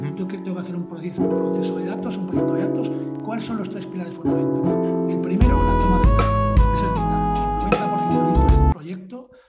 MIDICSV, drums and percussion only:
0, 0, Header, 1, 2, 480
1, 0, Start_track
1, 0, Key_signature, 4, "major"
1, 0, Tempo, 769231
1, 1458, Time_signature, 4, 2, 24, 8
1, 5444, End_track
2, 0, Start_track
2, 0, Title_t, "Drums"
2, 3378, Note_on_c, 9, 36, 106
2, 3385, Note_on_c, 9, 42, 69
2, 3440, Note_off_c, 9, 36, 0
2, 3448, Note_off_c, 9, 42, 0
2, 3618, Note_on_c, 9, 42, 65
2, 3680, Note_off_c, 9, 42, 0
2, 3767, Note_on_c, 9, 36, 83
2, 3782, Note_on_c, 9, 42, 47
2, 3829, Note_off_c, 9, 36, 0
2, 3844, Note_off_c, 9, 42, 0
2, 3862, Note_on_c, 9, 37, 97
2, 3869, Note_on_c, 9, 42, 73
2, 3924, Note_off_c, 9, 37, 0
2, 3932, Note_off_c, 9, 42, 0
2, 4098, Note_on_c, 9, 36, 84
2, 4104, Note_on_c, 9, 42, 66
2, 4160, Note_off_c, 9, 36, 0
2, 4167, Note_off_c, 9, 42, 0
2, 4262, Note_on_c, 9, 42, 44
2, 4324, Note_off_c, 9, 42, 0
2, 4339, Note_on_c, 9, 42, 66
2, 4401, Note_off_c, 9, 42, 0
2, 4587, Note_on_c, 9, 42, 62
2, 4649, Note_off_c, 9, 42, 0
2, 4739, Note_on_c, 9, 42, 46
2, 4802, Note_off_c, 9, 42, 0
2, 4818, Note_on_c, 9, 37, 117
2, 4818, Note_on_c, 9, 42, 73
2, 4880, Note_off_c, 9, 37, 0
2, 4881, Note_off_c, 9, 42, 0
2, 4978, Note_on_c, 9, 42, 31
2, 5040, Note_off_c, 9, 42, 0
2, 5057, Note_on_c, 9, 42, 64
2, 5120, Note_off_c, 9, 42, 0
2, 5207, Note_on_c, 9, 42, 43
2, 5270, Note_off_c, 9, 42, 0
2, 5296, Note_on_c, 9, 36, 105
2, 5304, Note_on_c, 9, 42, 72
2, 5359, Note_off_c, 9, 36, 0
2, 5366, Note_off_c, 9, 42, 0
2, 5444, End_track
0, 0, End_of_file